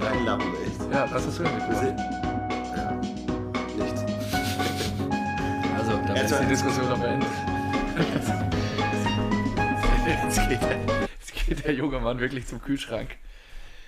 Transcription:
Already playing: B1
0.02 cross-stick, closed hi-hat, high conga
0.13 B1 B3 D#4 F#4 B5, kick, closed hi-hat
0.28 high conga
0.40 B3 D#4 F#4 B5, cross-stick, closed hi-hat
0.54 closed hi-hat
0.66 kick, closed hi-hat, low conga
0.79 B1 B3 D#4 G#4
0.93 G#5, closed hi-hat, high conga, low conga
1.05 B1, closed hi-hat
1.18 B3 D#4 G#4, kick, closed hi-hat
1.44 B1 B3 D#4 F#4 F#5, cross-stick, closed hi-hat, high conga
1.54 F#5
1.59 F#5, closed hi-hat
1.68 B3 D#4 F#4 F#5, kick, closed hi-hat
1.75 F#5
1.83 B1 F#5, high conga
1.97 F#5, closed hi-hat, low conga
2.05 F#5
2.10 F#5, closed hi-hat, high conga
2.20 B1 B3 D#4 F#4 F#5, kick, closed hi-hat
2.27 F#5
2.35 F#5, high conga
2.42 F#5
2.48 B3 D#4 F#4 F#5, cross-stick, closed hi-hat
2.56 F#5
2.64 F#5, closed hi-hat
2.70 F#5
2.76 F#5, kick, closed hi-hat, low conga
2.86 B1 B3 F#5
2.90 D#4 F#4
3.02 closed hi-hat, high conga, low conga
3.15 B1, closed hi-hat
3.28 B3 D#4 F#4, kick, closed hi-hat
3.54 B1 B3 D#4 F#4, cross-stick, closed hi-hat, high conga
3.68 closed hi-hat
3.80 B3 D#4 F#4 D#5, kick, closed hi-hat
3.89 D#5
3.94 G#1 D#5, high conga
4.04 D#5, closed hi-hat, low conga
4.12 D#5
4.18 D#5, closed hi-hat, high conga
4.32 F#1 G#3 C#4 F#4 F#5, kick, closed hi-hat
4.47 high conga
4.58 G#3 C#4 F#4 F#5, cross-stick, closed hi-hat
4.73 closed hi-hat
4.85 kick, closed hi-hat, low conga
4.98 F#1 G#3 C#4 F#4
5.11 G#5, closed hi-hat, high conga, low conga
5.20 G#5
5.24 F#1 G#5, closed hi-hat
5.34 G#5, closed hi-hat
5.38 G#3 C#4 F#4 G#5, kick
5.49 G#5
5.58 G#5
5.63 F#1 G#3 C#4 F#4 G#5, cross-stick, closed hi-hat, high conga
5.72 G#5
5.78 G#5, closed hi-hat
5.87 G#5, kick, closed hi-hat
5.91 G#3 C#4 F#4 G#5
6.03 F#1 G#5, high conga
6.10 G#5
6.16 G#5, closed hi-hat, low conga
6.24 G#5
6.30 G#5, closed hi-hat, high conga
6.39 F#1 G#5, kick, closed hi-hat
6.43 G#3 C#4 F#4 G#5
6.54 G#5, high conga
6.60 G#5
6.67 G#3 C#4 F#4 G#5, cross-stick, closed hi-hat
6.76 G#5
6.83 G#5, closed hi-hat
6.91 G#5, closed hi-hat
6.95 kick, low conga
6.99 G#5
7.08 F#1 G#3 C#4 G#4 G#5
7.13 G#5
7.21 G#5, cross-stick, closed hi-hat, high conga, low conga
7.30 G#5
7.34 F#1 G#5, closed hi-hat
7.45 G#3 C#4 F#4 G#5, kick, closed hi-hat
7.53 G#5
7.60 G#5
7.68 G#5
7.73 B1 G#3 C#4 F#4 G#5, cross-stick, closed hi-hat, high conga
7.87 closed hi-hat
7.98 A#1 G#3 C#4 F#4, kick, snare
8.15 high conga
8.25 G#1, mid tom, low conga
8.29 F#5
8.40 floor tom, high conga
8.51 G#1 B3 D#4 G#4, kick, crash
8.78 G#5, cross-stick, closed hi-hat, high conga
8.92 G#2 B3 D#4 G#4, closed hi-hat
9.04 A#5, kick, closed hi-hat
9.17 B3 D#4 G#4
9.31 B5, closed hi-hat, high conga, low conga
9.44 G#1, closed hi-hat, high conga
9.56 B3 D#4 G#4 G#5, kick, closed hi-hat
9.67 G#1 G#5
9.71 G#5, high conga
9.80 B3 D#4 A#4 G#5, cross-stick, closed hi-hat
9.88 G#5
9.95 G#5, closed hi-hat, high conga
10.02 G#5
10.09 G#5, kick, closed hi-hat
10.18 G#1 G#5
10.23 B3 D#4 G#4
10.35 F#5, closed hi-hat, low conga
10.49 closed hi-hat
10.61 G1 A#3 D#4 G4 D#5, kick, closed hi-hat
10.88 C#5, cross-stick, closed hi-hat, high conga
11.00 G2 A#3 D#4 G4, closed hi-hat

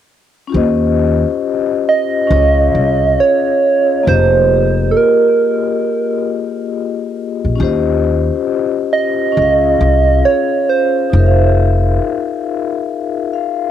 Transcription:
0.48 C#4 F4
0.53 D#2 G4 C5
0.57 D#5
1.89 D#5
2.27 C#2 C#4 F4
2.31 G#4 C#5
2.36 D#5
2.43 F5
2.75 C2
3.20 C#5
4.03 A#3 F4
4.07 F1 G4 G#4 C5
4.12 D#5
4.91 A4
4.97 A#4
7.45 A#1
7.56 C#4 F4
7.60 D#2 G4 C5
7.65 D#5
8.93 D#5
9.32 C#4 F4
9.37 C#2 G#4
9.42 F5
9.81 C2
10.25 C#5
10.69 C5
11.10 F1 D#4 F4
11.15 G#4 A#4
11.19 E5
11.26 F5
13.33 F5

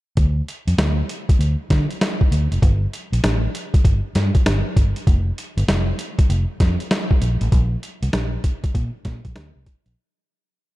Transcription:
0.17 D2, kick, closed hi-hat
0.48 closed hi-hat
0.67 F2, closed hi-hat
0.78 D2, snare, closed hi-hat
1.09 closed hi-hat
1.29 kick, closed hi-hat
1.39 D2, closed hi-hat
1.70 D3, kick, snare, closed hi-hat
1.91 closed hi-hat
2.01 snare, closed hi-hat
2.21 kick
2.31 D2, closed hi-hat
2.51 F1, closed hi-hat
2.62 G1, kick, closed hi-hat
2.93 closed hi-hat
3.12 A#1, closed hi-hat
3.24 A1, snare, closed hi-hat
3.55 closed hi-hat
3.74 kick, closed hi-hat
3.84 G1, kick, closed hi-hat
4.15 G2, snare, closed hi-hat
4.35 kick, closed hi-hat
4.46 G1, snare, closed hi-hat
4.76 G1, kick, closed hi-hat
4.96 closed hi-hat
5.07 F1, kick, closed hi-hat
5.38 closed hi-hat
5.57 G1, closed hi-hat
5.68 F1, snare, closed hi-hat
5.99 closed hi-hat
6.19 kick, closed hi-hat
6.29 F1, closed hi-hat
6.60 F2, kick, snare, closed hi-hat
6.80 closed hi-hat
6.91 snare, closed hi-hat
7.11 kick
7.22 A#1, closed hi-hat
7.41 A1, closed hi-hat
7.52 A#1, kick, closed hi-hat
7.83 closed hi-hat
8.02 C2, closed hi-hat
8.13 A#1, snare, closed hi-hat
8.44 kick, closed hi-hat
8.64 kick, closed hi-hat
8.75 A#2, kick, closed hi-hat
9.05 A#2, kick, snare, closed hi-hat
9.25 A#1, kick, closed hi-hat
9.36 D2, snare, closed hi-hat
9.56 C2
9.66 kick, closed hi-hat
9.86 A#1, closed hi-hat

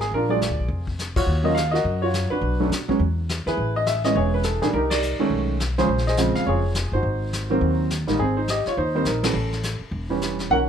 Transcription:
0.01 G#4, snare
0.11 A#1 D4 F4 A#4, brush sweep
0.29 F#3 G#3 D4 F4 G#4 D5
0.42 snare, hi-hat pedal
0.50 D2
0.59 B1
0.68 F1, brush sweep
0.87 kick
0.99 snare, hi-hat pedal
1.16 E2 F4 F#4 C#5, kick, crash
1.26 D#2, brush sweep
1.44 F#3 A#3 C#4 F4 D#5
1.55 F5, snare, hi-hat pedal
1.71 F#4 A#4 D#5, snare
1.84 F#2, brush sweep
2.02 F4 F#4 C#5
2.14 snare, hi-hat pedal
2.30 D4 F#4 B4, muted upright bass stroke
2.41 B1, brush sweep
2.60 F#3 A3 C#4 D4
2.69 B2, snare, hi-hat pedal
2.88 F#3 G#3 B3 C#4, kick
2.99 E2, brush sweep
3.29 snare, hi-hat pedal
3.46 E2 E4 G#4 B4, snare
3.57 A1, brush sweep
3.76 D#5
3.86 E5, snare, hi-hat pedal
4.04 E3 G#3 B3 C#4 D#5, snare
4.15 E1 E4 G#4 C#5, brush sweep
4.34 B4
4.43 A4, snare, hi-hat pedal
4.62 A1 D#3 G3 A#3 D4 G#4, snare
4.73 C2 D#4 G4 A#4, brush sweep
4.90 G4 A#4 D5, snare, ride
5.02 hi-hat pedal
5.19 D#3 G#3 A3 C#4, muted upright bass stroke
5.30 B1, brush sweep
5.60 snare, hi-hat pedal
5.78 C#3 F3 G#3 C#4 F4 G#4 C5, snare
5.88 A#1, brush sweep
5.98 snare
6.07 G#4 C5 D#5, snare
6.17 C#3 F3 G#3 C4, snare, hi-hat pedal
6.35 F5, muted upright bass stroke, snare
6.46 F1 F4 G#4 C#5, brush sweep
6.75 snare, hi-hat pedal
6.92 G1 D#4 F#4 C5
7.03 G#1, brush sweep
7.33 snare, hi-hat pedal
7.50 D#3 F#3 A#3 C4
7.61 D#2, brush sweep
7.90 snare, hi-hat pedal
8.07 A1 G#2 D#3 G3 A#3 D#4, snare
8.19 G#1 C4 G#4, brush sweep
8.37 D#4 C5
8.48 G4 D#5, snare, hi-hat pedal
8.65 F4 C#5, muted upright bass stroke, snare
8.77 D#2 D#4 C5, brush sweep
8.95 D#3 G3 A#3 C4 D#4 C5
9.05 A#1 D#4 A#4, snare, hi-hat pedal
9.23 E3 G3 B3 C#4 A4, snare, ride
9.33 A1, brush sweep
9.52 snare
9.63 snare, hi-hat pedal
9.81 muted upright bass stroke
9.91 E1, brush sweep
10.09 E3 G3 B3 C#4
10.22 snare, hi-hat pedal
10.39 snare
10.50 B1 D#3 F#3 A#3 C#4 A#4 F#5, brush sweep

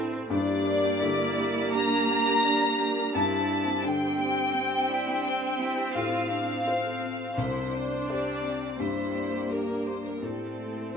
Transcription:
Already playing: A2 C4 E4 A4 C5 E5 A5
0.12 C5
0.30 G2 A#3 D4 G4 A#4 D5
0.65 D5
0.83 G4
1.01 D3 E4
1.19 A#4
1.37 G4
1.74 D4 G4 A#5
2.10 G5
2.27 G4
2.44 D5
2.62 D5
2.79 G4
2.96 A#4
3.14 G2 C4 E4 C5 A5
3.49 C5
3.66 C4
3.84 D3 D4 G5
4.01 G4
4.18 C4
4.52 C4
4.88 E4 D5
5.07 C4
5.24 D4 C5 G5
5.42 C5
5.58 C4 E4
5.77 G4
5.94 A2 C4 F4 A4 F5
6.29 D4 C5
6.48 F4
6.65 C4 F4 C5
6.84 A4
7.02 F4
7.37 C2 C4 D4 E4 G4 C5 D5
7.73 D4 D5
7.91 C4
8.08 C4 G4 C5 D5
8.26 C5
8.43 C4
8.62 G4
8.79 G2 A#3 E4 G4 C5
9.15 D5
9.33 G4
9.50 D4 G4 A#4
9.69 A#4
9.86 G4 C5
10.06 A#4
10.22 A2 A3 C4 E4 A4 C5
10.59 A5
10.76 A4

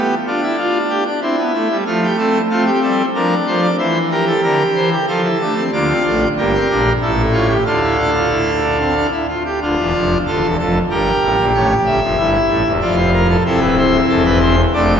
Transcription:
Already playing: B3 G4
0.27 D4 F4
0.42 E4
0.58 F4
0.90 G4
1.06 D4
1.22 C4 E4
1.38 B3
1.54 A3
1.70 G3
1.86 F3 A3 F4
2.03 G4
2.18 C4 A4
2.50 A3 C4 F4
2.66 G4
2.82 G3 A4
3.15 F3 D4 A#4
3.47 F3 C5
3.62 D5
3.78 E3 E4 C5
4.11 G4 A#4
4.27 A4
4.43 D3 A#4
4.75 E3 C5
4.92 G4
5.08 F3 F4 A4
5.24 E4
5.41 A3 D4
5.57 C4
5.72 D2 D3 A#3 F4 D5
5.89 C4
6.05 A1 A2 D4
6.37 G1 G2 A#3 G4 A#4
6.55 C4
6.70 A#1 A#2 D4
7.02 A1 A2 E4 A4
7.33 F4 C#5
7.50 G4
7.66 D2 D3 F4 A4 F5
7.82 E4
7.98 D4
8.15 F4
8.30 E4
8.63 D4
8.79 C4
8.95 D4
9.12 E4
9.28 F4
9.46 G4
9.61 D1 D2 D4 F4
9.78 E1 E2
9.94 F1 F2
10.27 D1 D2 F4 A4
10.43 E1 E2
10.59 F1 F2 A4
10.90 G1 G2 G4 A#4
11.22 A1 A2
11.38 A#1 A#2
11.54 A1 A2 C#5
11.85 G1 G2 E5
12.02 F1 F2
12.18 G1 G2 E4
12.49 A1 A2
12.66 E1 E2
12.81 F1 F2 F4 D5
12.97 C5
13.13 A#4
13.30 A4
13.46 C1 C2 C4 E4 A4
13.61 B4
13.77 C5
14.09 E1 E2 A4
14.25 B4
14.41 C5
14.74 F1 F2 A3 D4 D5

